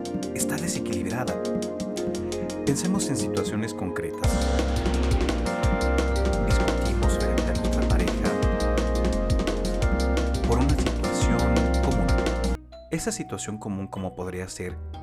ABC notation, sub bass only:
X:1
M:4/4
L:1/8
Q:"Swing 16ths" 1/4=172
K:Cm
V:1 name="Sub bass" clef=bass
z8 | z8 | z8 | C,,6 B,,, z |
z C,,3 G,,, B,,, B,,,2 | B,,,6 A,,, z | z B,,,3 F,,, F,,,3 | C,,6 B,,, z |
z C,,3 G,,, B,,, B,,,2 |]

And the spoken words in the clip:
está desequilibrada. Pensemos en situaciones concretas discutimos frente a nuestra pareja por una situación común. Esa situación común como podría ser